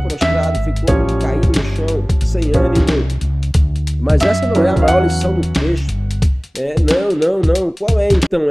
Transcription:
Already playing: upright piano F#3 G#3 B3 C#4 F#5
0.10 muted fretless electric bass stroke, closed hi-hat
0.21 fretless electric bass E2, upright piano E5, snare, closed hi-hat
0.43 closed hi-hat
0.55 fretless electric bass G#1, closed hi-hat
0.76 closed hi-hat
0.87 fretless electric bass A1, upright piano F3 G3 C#4 C#5, kick, closed hi-hat
1.09 closed hi-hat
1.21 closed hi-hat
1.43 kick, closed hi-hat
1.54 fretless electric bass G1, snare, closed hi-hat
1.76 closed hi-hat
1.88 closed hi-hat
2.09 muted fretless electric bass stroke, kick, closed hi-hat
2.21 fretless electric bass A1, closed hi-hat
2.42 closed hi-hat
2.54 fretless electric bass A#1, upright piano F3 G3 C#4, kick, closed hi-hat
2.75 kick, snare, closed hi-hat
2.87 fretless electric bass C2, snare, closed hi-hat
3.10 closed hi-hat
3.21 fretless electric bass C#2, closed hi-hat
3.43 closed hi-hat
3.54 fretless electric bass D2, kick, closed hi-hat
3.76 closed hi-hat
3.87 closed hi-hat
4.09 kick, closed hi-hat
4.20 fretless electric bass F#2, upright piano E5, snare, closed hi-hat
4.43 closed hi-hat
4.55 upright piano E3 F#3 C#4, closed hi-hat
4.76 muted fretless electric bass stroke, kick, closed hi-hat
4.82 upright piano F5
4.88 fretless electric bass E2, upright piano F#5, closed hi-hat
5.10 closed hi-hat
5.21 closed hi-hat
5.43 closed hi-hat
5.55 fretless electric bass C#2, snare, closed hi-hat
5.77 closed hi-hat
5.88 fretless electric bass G1, closed hi-hat
6.11 closed hi-hat
6.22 kick, closed hi-hat
6.44 closed hi-hat
6.55 closed hi-hat
6.77 kick, closed hi-hat
6.88 snare, closed hi-hat
7.10 closed hi-hat
7.22 closed hi-hat
7.43 kick, closed hi-hat
7.55 closed hi-hat
7.77 closed hi-hat
7.88 kick, closed hi-hat
8.10 kick, snare, closed hi-hat
8.22 snare, closed hi-hat

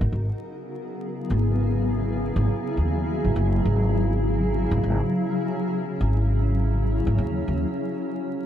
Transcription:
Already playing: ambient pad C#3 F#3 B3 E4 F#4 G#4 A#4
0.01 upright bass G#1
0.12 upright bass G#1
1.30 upright bass G#1
2.36 upright bass G#1
2.77 upright bass D#2
3.24 upright bass G#1
3.36 upright bass F#1
3.55 ambient pad C#4
3.65 upright bass G#1
4.71 upright bass G#1
4.83 upright bass G#1
6.01 upright bass G#1
7.07 upright bass G#1
7.18 upright bass D#2
7.48 upright bass D#2

